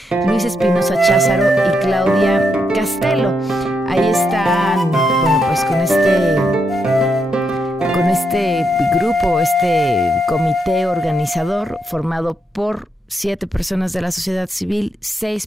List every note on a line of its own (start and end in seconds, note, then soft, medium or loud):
0.11 0.59 F3 medium
0.28 1.38 D5 medium
0.59 1.12 F3 medium
0.59 0.89 C5 medium
0.76 1.57 G4 medium
0.94 1.43 E5 loud
1.08 2.09 C3 medium
1.25 1.57 C4 medium
1.41 1.85 D5 medium
1.57 3.18 C4 medium
1.57 1.73 G4 medium
1.73 3.14 G4 medium
1.84 1.92 F5 medium
1.91 2.05 E5 medium
2.06 2.53 G2 medium
2.06 2.50 D5 medium
2.21 3.25 E5 medium
2.54 3.06 G2 medium
2.70 4.01 A4 medium
3.01 4.02 C3 medium
3.18 3.49 C4 medium
3.49 5.09 C4 medium
3.49 3.65 G4 medium
3.65 4.61 G4 medium
3.97 4.44 F3 medium
4.13 5.24 D5 medium
4.13 4.31 F5 medium
4.30 4.45 G5 medium
4.45 4.98 F3 medium
4.45 4.55 A5 medium
4.54 4.69 B5 medium
4.61 5.41 G4 medium
4.67 4.75 A5 medium
4.76 4.82 B5 medium
4.93 5.95 C3 medium
4.93 5.28 C6 medium
5.10 5.41 C4 medium
5.26 5.43 A5 medium
5.41 7.00 C4 medium
5.41 5.57 G4 medium
5.41 5.74 G5 medium
5.58 6.99 G4 medium
5.72 5.88 E5 medium
5.89 6.36 G2 medium
5.89 6.19 D5 medium
6.06 7.09 E5 medium
6.21 6.51 D5 medium
6.37 6.90 G2 medium
6.53 7.85 A4 medium
6.69 6.84 F5 medium
6.84 7.86 C3 medium
6.84 7.19 E5 medium
7.01 7.33 C4 medium
7.33 9.13 C4 medium
7.33 7.49 G4 medium
7.49 8.90 G4 medium
7.80 11.99 F3 medium
7.80 11.93 F5 medium
7.85 12.03 F4 medium
7.89 12.07 F5 medium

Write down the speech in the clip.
Luis Espinosa Cházaro y Claudia Castelo. Ahí están, bueno, pues con este con este grupo, este comité organizador formado por siete personas de la sociedad civil, seis